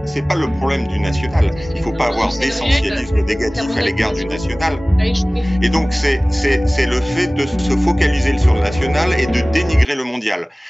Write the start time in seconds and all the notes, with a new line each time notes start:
Already playing: D3 F#3 C#4 C#5 F#5 A5
0.02 D3 A3
0.24 floor tom
0.46 D2 F#3, snare
0.91 D2 C#4, floor tom
1.13 floor tom
1.35 A1 E3 C#4 A4 E5, kick, floor tom
1.79 A1 E3
2.23 A1 C#4, snare
2.67 A1 A3, kick, floor tom
3.11 A1 C#4 B5, kick, floor tom
3.55 A2 A3
3.77 floor tom
3.99 A1 E3, snare
4.43 A1 C#4, floor tom
4.66 floor tom
4.88 B1 F#3 D4 B4 F#5 G5, kick, floor tom
5.32 B1 F#3
5.76 B1 D4, snare
6.20 B1 B3, kick, floor tom
6.64 B1 D4, kick, floor tom
7.08 B2 B3
7.30 floor tom
7.52 B1 F#3, snare
7.96 B1 D4, kick, floor tom
8.19 floor tom
8.40 D2 D3 E3 A3 C#4 F#4 C#5 E5 C#6, kick, floor tom, tambourine
8.63 A3
8.84 D2 C#4 F#4, tambourine
8.90 A3
9.07 A3
9.28 D2 E3 A3 C#4, snare, tambourine
9.34 F#4
9.52 A3
9.72 D2 C#4 F#4, kick, floor tom, tambourine
9.78 A3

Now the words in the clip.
Ce n'est pas le problème du national. Il ne faut pas avoir d'essentialisme négatif à l'égard du national. Et donc, c'est le fait de se focaliser sur le national et de dénigrer le mondial.